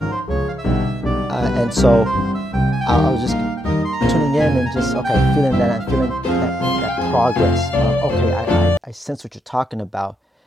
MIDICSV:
0, 0, Header, 1, 6, 480
1, 0, Start_track
1, 0, Key_signature, -4, "minor"
1, 0, Tempo, 372671
1, 845, Time_signature, 3, 2, 24, 8
1, 11300, End_track
2, 0, Start_track
2, 0, Title_t, "Violin"
2, 0, Program_c, 0, 40
2, 8527, Note_on_c, 0, 84, 80
2, 8752, Note_off_c, 0, 84, 0
2, 8760, Note_on_c, 0, 77, 64
2, 8865, Note_on_c, 0, 79, 67
2, 8884, Note_off_c, 0, 77, 0
2, 8977, Note_on_c, 0, 80, 68
2, 8996, Note_off_c, 0, 79, 0
2, 9475, Note_on_c, 0, 77, 83
2, 9495, Note_off_c, 0, 80, 0
2, 9963, Note_on_c, 0, 74, 73
2, 9982, Note_off_c, 0, 77, 0
2, 10435, Note_on_c, 0, 72, 73
2, 10454, Note_off_c, 0, 74, 0
2, 10909, Note_off_c, 0, 72, 0
2, 10916, Note_on_c, 0, 74, 84
2, 11300, Note_off_c, 0, 74, 0
2, 11300, End_track
3, 0, Start_track
3, 0, Title_t, "Bandoneon"
3, 0, Program_c, 1, 23
3, 0, Note_on_c, 1, 70, 70
3, 146, Note_on_c, 1, 72, 63
3, 147, Note_off_c, 1, 70, 0
3, 250, Note_off_c, 1, 72, 0
3, 384, Note_on_c, 1, 73, 65
3, 621, Note_off_c, 1, 73, 0
3, 623, Note_on_c, 1, 77, 69
3, 673, Note_off_c, 1, 77, 0
3, 749, Note_on_c, 1, 76, 73
3, 1296, Note_off_c, 1, 76, 0
3, 1357, Note_on_c, 1, 74, 75
3, 1676, Note_off_c, 1, 74, 0
3, 1692, Note_on_c, 1, 76, 61
3, 1811, Note_off_c, 1, 76, 0
3, 1820, Note_on_c, 1, 71, 77
3, 2147, Note_off_c, 1, 71, 0
3, 2158, Note_on_c, 1, 74, 72
3, 2213, Note_off_c, 1, 74, 0
3, 2290, Note_on_c, 1, 70, 68
3, 2647, Note_on_c, 1, 72, 69
3, 2658, Note_off_c, 1, 70, 0
3, 2982, Note_off_c, 1, 72, 0
3, 3021, Note_on_c, 1, 76, 71
3, 3239, Note_off_c, 1, 76, 0
3, 3264, Note_on_c, 1, 79, 76
3, 3481, Note_off_c, 1, 79, 0
3, 3505, Note_on_c, 1, 80, 69
3, 3610, Note_off_c, 1, 80, 0
3, 3612, Note_on_c, 1, 79, 84
3, 4173, Note_off_c, 1, 79, 0
3, 4233, Note_on_c, 1, 77, 76
3, 4560, Note_off_c, 1, 77, 0
3, 4599, Note_on_c, 1, 79, 64
3, 4648, Note_off_c, 1, 79, 0
3, 4703, Note_on_c, 1, 75, 81
3, 4923, Note_off_c, 1, 75, 0
3, 4958, Note_on_c, 1, 84, 77
3, 5056, Note_on_c, 1, 82, 87
3, 5059, Note_off_c, 1, 84, 0
3, 5613, Note_off_c, 1, 82, 0
3, 5666, Note_on_c, 1, 80, 85
3, 5995, Note_off_c, 1, 80, 0
3, 6000, Note_on_c, 1, 82, 76
3, 6057, Note_off_c, 1, 82, 0
3, 6126, Note_on_c, 1, 77, 75
3, 6352, Note_off_c, 1, 77, 0
3, 6374, Note_on_c, 1, 80, 77
3, 6427, Note_off_c, 1, 80, 0
3, 6498, Note_on_c, 1, 79, 91
3, 7052, Note_off_c, 1, 79, 0
3, 7117, Note_on_c, 1, 76, 79
3, 7439, Note_off_c, 1, 76, 0
3, 7468, Note_on_c, 1, 77, 72
3, 7518, Note_off_c, 1, 77, 0
3, 7611, Note_on_c, 1, 72, 76
3, 7713, Note_off_c, 1, 72, 0
3, 7751, Note_on_c, 1, 76, 70
3, 7833, Note_off_c, 1, 76, 0
3, 7857, Note_on_c, 1, 72, 69
3, 7954, Note_off_c, 1, 72, 0
3, 8100, Note_on_c, 1, 77, 74
3, 8985, Note_off_c, 1, 77, 0
3, 11300, End_track
4, 0, Start_track
4, 0, Title_t, "String section"
4, 0, Program_c, 2, 48
4, 3716, Note_on_c, 2, 63, 60
4, 3720, Note_on_c, 2, 67, 57
4, 3730, Note_on_c, 2, 70, 64
4, 3927, Note_off_c, 2, 63, 0
4, 3928, Note_off_c, 2, 67, 0
4, 3933, Note_off_c, 2, 70, 0
4, 4213, Note_on_c, 2, 70, 48
4, 4214, Note_on_c, 2, 67, 41
4, 4216, Note_on_c, 2, 63, 45
4, 4416, Note_off_c, 2, 70, 0
4, 4417, Note_off_c, 2, 67, 0
4, 4418, Note_off_c, 2, 63, 0
4, 4696, Note_on_c, 2, 70, 49
4, 4697, Note_on_c, 2, 63, 42
4, 4702, Note_on_c, 2, 67, 43
4, 4897, Note_off_c, 2, 70, 0
4, 4898, Note_off_c, 2, 63, 0
4, 4901, Note_off_c, 2, 67, 0
4, 5169, Note_on_c, 2, 70, 55
4, 5173, Note_on_c, 2, 61, 65
4, 5177, Note_on_c, 2, 72, 74
4, 5374, Note_off_c, 2, 70, 0
4, 5375, Note_off_c, 2, 61, 0
4, 5378, Note_off_c, 2, 72, 0
4, 5665, Note_on_c, 2, 70, 42
4, 5668, Note_on_c, 2, 61, 48
4, 5670, Note_on_c, 2, 72, 49
4, 5861, Note_off_c, 2, 70, 0
4, 5863, Note_off_c, 2, 61, 0
4, 5863, Note_off_c, 2, 72, 0
4, 6136, Note_on_c, 2, 61, 47
4, 6137, Note_on_c, 2, 70, 43
4, 6138, Note_on_c, 2, 72, 51
4, 6335, Note_off_c, 2, 61, 0
4, 6336, Note_off_c, 2, 70, 0
4, 6336, Note_off_c, 2, 72, 0
4, 6608, Note_on_c, 2, 64, 68
4, 6616, Note_on_c, 2, 67, 64
4, 6616, Note_on_c, 2, 72, 69
4, 6811, Note_off_c, 2, 64, 0
4, 6814, Note_off_c, 2, 67, 0
4, 6815, Note_off_c, 2, 72, 0
4, 7094, Note_on_c, 2, 64, 47
4, 7096, Note_on_c, 2, 72, 54
4, 7097, Note_on_c, 2, 67, 46
4, 7293, Note_off_c, 2, 64, 0
4, 7294, Note_off_c, 2, 72, 0
4, 7295, Note_off_c, 2, 67, 0
4, 7565, Note_on_c, 2, 72, 52
4, 7568, Note_on_c, 2, 67, 43
4, 7570, Note_on_c, 2, 64, 47
4, 7768, Note_off_c, 2, 72, 0
4, 7770, Note_off_c, 2, 67, 0
4, 7771, Note_off_c, 2, 64, 0
4, 8036, Note_on_c, 2, 65, 65
4, 8041, Note_on_c, 2, 68, 59
4, 8044, Note_on_c, 2, 72, 78
4, 8244, Note_off_c, 2, 65, 0
4, 8246, Note_off_c, 2, 68, 0
4, 8248, Note_off_c, 2, 72, 0
4, 8522, Note_on_c, 2, 65, 45
4, 8529, Note_on_c, 2, 68, 45
4, 8530, Note_on_c, 2, 72, 51
4, 8727, Note_off_c, 2, 65, 0
4, 8731, Note_off_c, 2, 68, 0
4, 8731, Note_off_c, 2, 72, 0
4, 9014, Note_on_c, 2, 65, 46
4, 9017, Note_on_c, 2, 68, 39
4, 9023, Note_on_c, 2, 72, 53
4, 9215, Note_off_c, 2, 65, 0
4, 9217, Note_off_c, 2, 68, 0
4, 9220, Note_off_c, 2, 72, 0
4, 9490, Note_on_c, 2, 65, 70
4, 9495, Note_on_c, 2, 69, 62
4, 9500, Note_on_c, 2, 72, 72
4, 9694, Note_off_c, 2, 65, 0
4, 9696, Note_off_c, 2, 69, 0
4, 9699, Note_off_c, 2, 72, 0
4, 9971, Note_on_c, 2, 69, 47
4, 9976, Note_on_c, 2, 65, 52
4, 9976, Note_on_c, 2, 72, 55
4, 10174, Note_off_c, 2, 69, 0
4, 10176, Note_off_c, 2, 65, 0
4, 10176, Note_off_c, 2, 72, 0
4, 10447, Note_on_c, 2, 65, 48
4, 10448, Note_on_c, 2, 69, 43
4, 10454, Note_on_c, 2, 72, 54
4, 10651, Note_off_c, 2, 65, 0
4, 10651, Note_off_c, 2, 69, 0
4, 10654, Note_off_c, 2, 72, 0
4, 10917, Note_on_c, 2, 62, 69
4, 10921, Note_on_c, 2, 69, 77
4, 10922, Note_on_c, 2, 65, 61
4, 11124, Note_off_c, 2, 62, 0
4, 11126, Note_off_c, 2, 65, 0
4, 11126, Note_off_c, 2, 69, 0
4, 11300, End_track
5, 0, Start_track
5, 0, Title_t, "Grand piano"
5, 0, Program_c, 3, 0
5, 358, Note_on_c, 3, 53, 42
5, 360, Note_on_c, 3, 56, 36
5, 361, Note_on_c, 3, 61, 35
5, 363, Note_on_c, 3, 68, 43
5, 366, Note_on_c, 3, 49, 48
5, 369, Note_on_c, 3, 37, 46
5, 563, Note_off_c, 3, 53, 0
5, 564, Note_off_c, 3, 56, 0
5, 565, Note_off_c, 3, 61, 0
5, 566, Note_off_c, 3, 68, 0
5, 567, Note_off_c, 3, 49, 0
5, 569, Note_off_c, 3, 37, 0
5, 826, Note_on_c, 3, 35, 73
5, 829, Note_on_c, 3, 47, 69
5, 829, Note_on_c, 3, 67, 69
5, 831, Note_on_c, 3, 59, 60
5, 833, Note_on_c, 3, 55, 54
5, 834, Note_on_c, 3, 50, 62
5, 1037, Note_off_c, 3, 35, 0
5, 1039, Note_off_c, 3, 47, 0
5, 1039, Note_off_c, 3, 59, 0
5, 1039, Note_off_c, 3, 67, 0
5, 1040, Note_off_c, 3, 55, 0
5, 1041, Note_off_c, 3, 50, 0
5, 1321, Note_on_c, 3, 50, 39
5, 1324, Note_on_c, 3, 47, 50
5, 1324, Note_on_c, 3, 67, 46
5, 1325, Note_on_c, 3, 35, 43
5, 1326, Note_on_c, 3, 55, 35
5, 1331, Note_on_c, 3, 59, 36
5, 1524, Note_off_c, 3, 50, 0
5, 1525, Note_off_c, 3, 47, 0
5, 1526, Note_off_c, 3, 35, 0
5, 1526, Note_off_c, 3, 67, 0
5, 1527, Note_off_c, 3, 55, 0
5, 1529, Note_off_c, 3, 59, 0
5, 1803, Note_on_c, 3, 35, 47
5, 1803, Note_on_c, 3, 50, 42
5, 1803, Note_on_c, 3, 59, 38
5, 1806, Note_on_c, 3, 55, 37
5, 1811, Note_on_c, 3, 47, 50
5, 1811, Note_on_c, 3, 67, 46
5, 2005, Note_off_c, 3, 35, 0
5, 2005, Note_off_c, 3, 50, 0
5, 2005, Note_off_c, 3, 59, 0
5, 2006, Note_off_c, 3, 55, 0
5, 2009, Note_off_c, 3, 47, 0
5, 2009, Note_off_c, 3, 67, 0
5, 2271, Note_on_c, 3, 36, 69
5, 2276, Note_on_c, 3, 52, 68
5, 2276, Note_on_c, 3, 60, 57
5, 2281, Note_on_c, 3, 55, 58
5, 2283, Note_on_c, 3, 48, 75
5, 2286, Note_on_c, 3, 67, 75
5, 2480, Note_off_c, 3, 36, 0
5, 2482, Note_off_c, 3, 52, 0
5, 2482, Note_off_c, 3, 60, 0
5, 2485, Note_off_c, 3, 48, 0
5, 2485, Note_off_c, 3, 55, 0
5, 2487, Note_off_c, 3, 67, 0
5, 2764, Note_on_c, 3, 52, 40
5, 2772, Note_on_c, 3, 55, 37
5, 2774, Note_on_c, 3, 67, 42
5, 2775, Note_on_c, 3, 43, 43
5, 2777, Note_on_c, 3, 31, 45
5, 2778, Note_on_c, 3, 60, 36
5, 2967, Note_off_c, 3, 52, 0
5, 2971, Note_off_c, 3, 55, 0
5, 2972, Note_off_c, 3, 43, 0
5, 2972, Note_off_c, 3, 67, 0
5, 2974, Note_off_c, 3, 31, 0
5, 2974, Note_off_c, 3, 60, 0
5, 3258, Note_on_c, 3, 55, 37
5, 3260, Note_on_c, 3, 52, 38
5, 3265, Note_on_c, 3, 48, 46
5, 3268, Note_on_c, 3, 36, 45
5, 3270, Note_on_c, 3, 60, 36
5, 3273, Note_on_c, 3, 67, 44
5, 3456, Note_off_c, 3, 55, 0
5, 3457, Note_off_c, 3, 52, 0
5, 3459, Note_off_c, 3, 48, 0
5, 3461, Note_off_c, 3, 36, 0
5, 3462, Note_off_c, 3, 60, 0
5, 3463, Note_off_c, 3, 67, 0
5, 3709, Note_on_c, 3, 51, 70
5, 3715, Note_on_c, 3, 55, 54
5, 3716, Note_on_c, 3, 58, 50
5, 3721, Note_on_c, 3, 39, 70
5, 3726, Note_on_c, 3, 67, 63
5, 3926, Note_off_c, 3, 55, 0
5, 3926, Note_off_c, 3, 58, 0
5, 3927, Note_off_c, 3, 51, 0
5, 3929, Note_off_c, 3, 39, 0
5, 3931, Note_off_c, 3, 67, 0
5, 4191, Note_on_c, 3, 55, 33
5, 4194, Note_on_c, 3, 51, 39
5, 4197, Note_on_c, 3, 34, 47
5, 4198, Note_on_c, 3, 58, 34
5, 4198, Note_on_c, 3, 67, 45
5, 4202, Note_on_c, 3, 46, 44
5, 4405, Note_off_c, 3, 55, 0
5, 4407, Note_off_c, 3, 51, 0
5, 4408, Note_off_c, 3, 34, 0
5, 4408, Note_off_c, 3, 67, 0
5, 4409, Note_off_c, 3, 58, 0
5, 4411, Note_off_c, 3, 46, 0
5, 4686, Note_on_c, 3, 51, 46
5, 4692, Note_on_c, 3, 39, 46
5, 4695, Note_on_c, 3, 67, 43
5, 4696, Note_on_c, 3, 55, 36
5, 4699, Note_on_c, 3, 58, 34
5, 4896, Note_off_c, 3, 39, 0
5, 4897, Note_off_c, 3, 55, 0
5, 4897, Note_off_c, 3, 67, 0
5, 4898, Note_off_c, 3, 51, 0
5, 4899, Note_off_c, 3, 58, 0
5, 5159, Note_on_c, 3, 46, 77
5, 5163, Note_on_c, 3, 49, 61
5, 5164, Note_on_c, 3, 34, 71
5, 5166, Note_on_c, 3, 58, 52
5, 5170, Note_on_c, 3, 65, 70
5, 5172, Note_on_c, 3, 60, 58
5, 5369, Note_off_c, 3, 46, 0
5, 5371, Note_off_c, 3, 34, 0
5, 5371, Note_off_c, 3, 49, 0
5, 5372, Note_off_c, 3, 58, 0
5, 5374, Note_off_c, 3, 65, 0
5, 5375, Note_off_c, 3, 60, 0
5, 5634, Note_on_c, 3, 49, 36
5, 5638, Note_on_c, 3, 60, 36
5, 5640, Note_on_c, 3, 58, 35
5, 5645, Note_on_c, 3, 65, 44
5, 5646, Note_on_c, 3, 29, 44
5, 5647, Note_on_c, 3, 41, 42
5, 5846, Note_off_c, 3, 49, 0
5, 5848, Note_off_c, 3, 60, 0
5, 5849, Note_off_c, 3, 58, 0
5, 5851, Note_off_c, 3, 65, 0
5, 5852, Note_off_c, 3, 29, 0
5, 5852, Note_off_c, 3, 41, 0
5, 6124, Note_on_c, 3, 34, 49
5, 6126, Note_on_c, 3, 49, 39
5, 6131, Note_on_c, 3, 46, 45
5, 6132, Note_on_c, 3, 58, 37
5, 6132, Note_on_c, 3, 60, 36
5, 6135, Note_on_c, 3, 65, 45
5, 6329, Note_off_c, 3, 34, 0
5, 6330, Note_off_c, 3, 49, 0
5, 6332, Note_off_c, 3, 46, 0
5, 6333, Note_off_c, 3, 58, 0
5, 6333, Note_off_c, 3, 60, 0
5, 6335, Note_off_c, 3, 65, 0
5, 6618, Note_on_c, 3, 60, 56
5, 6621, Note_on_c, 3, 52, 66
5, 6622, Note_on_c, 3, 36, 75
5, 6622, Note_on_c, 3, 48, 72
5, 6625, Note_on_c, 3, 55, 60
5, 6625, Note_on_c, 3, 67, 74
5, 6816, Note_off_c, 3, 60, 0
5, 6817, Note_off_c, 3, 52, 0
5, 6818, Note_off_c, 3, 36, 0
5, 6818, Note_off_c, 3, 48, 0
5, 6819, Note_off_c, 3, 55, 0
5, 6819, Note_off_c, 3, 67, 0
5, 7088, Note_on_c, 3, 60, 39
5, 7092, Note_on_c, 3, 52, 42
5, 7093, Note_on_c, 3, 43, 45
5, 7093, Note_on_c, 3, 67, 46
5, 7096, Note_on_c, 3, 31, 52
5, 7098, Note_on_c, 3, 55, 38
5, 7290, Note_off_c, 3, 60, 0
5, 7292, Note_off_c, 3, 52, 0
5, 7293, Note_off_c, 3, 43, 0
5, 7293, Note_off_c, 3, 67, 0
5, 7294, Note_off_c, 3, 31, 0
5, 7295, Note_off_c, 3, 55, 0
5, 7559, Note_on_c, 3, 60, 38
5, 7561, Note_on_c, 3, 36, 48
5, 7561, Note_on_c, 3, 55, 36
5, 7562, Note_on_c, 3, 52, 42
5, 7564, Note_on_c, 3, 67, 44
5, 7565, Note_on_c, 3, 48, 49
5, 7765, Note_off_c, 3, 60, 0
5, 7766, Note_off_c, 3, 36, 0
5, 7766, Note_off_c, 3, 55, 0
5, 7767, Note_off_c, 3, 52, 0
5, 7768, Note_off_c, 3, 48, 0
5, 7768, Note_off_c, 3, 67, 0
5, 8046, Note_on_c, 3, 53, 76
5, 8048, Note_on_c, 3, 68, 65
5, 8051, Note_on_c, 3, 60, 56
5, 8055, Note_on_c, 3, 56, 60
5, 8058, Note_on_c, 3, 41, 70
5, 8250, Note_off_c, 3, 68, 0
5, 8251, Note_off_c, 3, 53, 0
5, 8251, Note_off_c, 3, 60, 0
5, 8253, Note_off_c, 3, 56, 0
5, 8255, Note_off_c, 3, 41, 0
5, 8496, Note_on_c, 3, 53, 41
5, 8497, Note_on_c, 3, 56, 35
5, 8497, Note_on_c, 3, 60, 34
5, 8507, Note_on_c, 3, 36, 46
5, 8508, Note_on_c, 3, 48, 47
5, 8508, Note_on_c, 3, 68, 39
5, 8714, Note_off_c, 3, 53, 0
5, 8715, Note_off_c, 3, 56, 0
5, 8715, Note_off_c, 3, 60, 0
5, 8720, Note_off_c, 3, 36, 0
5, 8720, Note_off_c, 3, 48, 0
5, 8720, Note_off_c, 3, 68, 0
5, 8981, Note_on_c, 3, 41, 45
5, 8985, Note_on_c, 3, 53, 46
5, 8985, Note_on_c, 3, 56, 36
5, 8985, Note_on_c, 3, 60, 34
5, 8991, Note_on_c, 3, 68, 42
5, 9199, Note_off_c, 3, 41, 0
5, 9201, Note_off_c, 3, 53, 0
5, 9201, Note_off_c, 3, 56, 0
5, 9201, Note_off_c, 3, 60, 0
5, 9204, Note_off_c, 3, 68, 0
5, 9476, Note_on_c, 3, 48, 71
5, 9480, Note_on_c, 3, 53, 80
5, 9484, Note_on_c, 3, 57, 60
5, 9487, Note_on_c, 3, 41, 77
5, 9488, Note_on_c, 3, 65, 67
5, 9687, Note_off_c, 3, 48, 0
5, 9690, Note_off_c, 3, 57, 0
5, 9691, Note_off_c, 3, 53, 0
5, 9692, Note_off_c, 3, 41, 0
5, 9692, Note_off_c, 3, 65, 0
5, 9954, Note_on_c, 3, 48, 49
5, 9957, Note_on_c, 3, 53, 38
5, 9957, Note_on_c, 3, 65, 48
5, 9959, Note_on_c, 3, 36, 50
5, 9959, Note_on_c, 3, 57, 37
5, 10167, Note_off_c, 3, 53, 0
5, 10167, Note_off_c, 3, 65, 0
5, 10168, Note_off_c, 3, 36, 0
5, 10168, Note_off_c, 3, 57, 0
5, 10170, Note_off_c, 3, 48, 0
5, 10419, Note_on_c, 3, 48, 43
5, 10429, Note_on_c, 3, 53, 52
5, 10431, Note_on_c, 3, 57, 37
5, 10433, Note_on_c, 3, 65, 49
5, 10436, Note_on_c, 3, 41, 53
5, 10637, Note_off_c, 3, 48, 0
5, 10643, Note_off_c, 3, 53, 0
5, 10643, Note_off_c, 3, 57, 0
5, 10644, Note_off_c, 3, 65, 0
5, 10645, Note_off_c, 3, 41, 0
5, 10913, Note_on_c, 3, 53, 78
5, 10915, Note_on_c, 3, 50, 69
5, 10917, Note_on_c, 3, 57, 66
5, 10922, Note_on_c, 3, 65, 71
5, 10923, Note_on_c, 3, 41, 80
5, 11123, Note_off_c, 3, 50, 0
5, 11123, Note_off_c, 3, 53, 0
5, 11124, Note_off_c, 3, 57, 0
5, 11126, Note_off_c, 3, 65, 0
5, 11127, Note_off_c, 3, 41, 0
5, 11300, End_track
6, 0, Start_track
6, 0, Title_t, "Double bass"
6, 0, Program_c, 4, 43
6, 362, Note_on_c, 4, 37, 52
6, 565, Note_off_c, 4, 37, 0
6, 839, Note_on_c, 4, 35, 74
6, 1043, Note_off_c, 4, 35, 0
6, 1329, Note_on_c, 4, 35, 54
6, 1528, Note_off_c, 4, 35, 0
6, 1794, Note_on_c, 4, 35, 53
6, 2001, Note_off_c, 4, 35, 0
6, 2290, Note_on_c, 4, 36, 78
6, 2489, Note_off_c, 4, 36, 0
6, 2762, Note_on_c, 4, 31, 46
6, 2966, Note_off_c, 4, 31, 0
6, 3255, Note_on_c, 4, 36, 54
6, 3454, Note_off_c, 4, 36, 0
6, 3728, Note_on_c, 4, 39, 74
6, 3932, Note_off_c, 4, 39, 0
6, 4212, Note_on_c, 4, 34, 50
6, 4416, Note_off_c, 4, 34, 0
6, 4691, Note_on_c, 4, 39, 53
6, 4895, Note_off_c, 4, 39, 0
6, 5171, Note_on_c, 4, 34, 76
6, 5375, Note_off_c, 4, 34, 0
6, 5661, Note_on_c, 4, 29, 56
6, 5859, Note_off_c, 4, 29, 0
6, 6130, Note_on_c, 4, 34, 55
6, 6332, Note_off_c, 4, 34, 0
6, 6617, Note_on_c, 4, 36, 80
6, 6815, Note_off_c, 4, 36, 0
6, 7102, Note_on_c, 4, 31, 56
6, 7297, Note_off_c, 4, 31, 0
6, 7576, Note_on_c, 4, 36, 56
6, 7774, Note_off_c, 4, 36, 0
6, 9496, Note_on_c, 4, 41, 81
6, 9697, Note_off_c, 4, 41, 0
6, 9976, Note_on_c, 4, 36, 56
6, 10176, Note_off_c, 4, 36, 0
6, 10456, Note_on_c, 4, 41, 60
6, 10655, Note_off_c, 4, 41, 0
6, 10938, Note_on_c, 4, 41, 87
6, 11134, Note_off_c, 4, 41, 0
6, 11300, End_track
0, 0, End_of_file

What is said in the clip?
Uh, and so I, I was just tuning in and just okay, feeling that I'm feeling that that progress of okay, I, I, I sense what you're talking about,